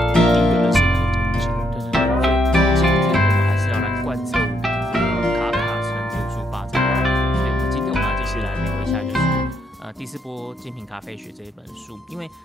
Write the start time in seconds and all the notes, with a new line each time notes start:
Already playing: A#1 A#2 F4 A4 D5 F5
0.14 F3 A#3 D4 F4 A#4 E5
0.74 F1 A2 F4 D5
1.34 A#2
1.93 C2 C3 F4 G4 A#4 D5 E5
2.20 G4 C5 E5
2.24 G4 E5
2.53 E3 G3 C4 E4 G4 D5
2.83 F4 D5
3.14 G1 G2 E4 C5
3.74 B2
4.34 A#1 A#2 F4 D5
4.64 G4 E5
4.93 G1 F3 A#3 D4 F4 G4 A#4 E5 F5
5.19 F4 D5
5.24 D4
5.53 A1 A2 F4 D5
6.13 A#1 A#2
6.73 C2 C3 E4 F4 A#4 C5 D5
7.00 G4 C5 E5
7.05 F4 D5
7.34 G3 C4
7.93 G1 G2 E4 C5
8.54 E3 G3 C4 E4
8.84 C4 E4
9.14 C2 C3 E3 G3 C4 E4 C5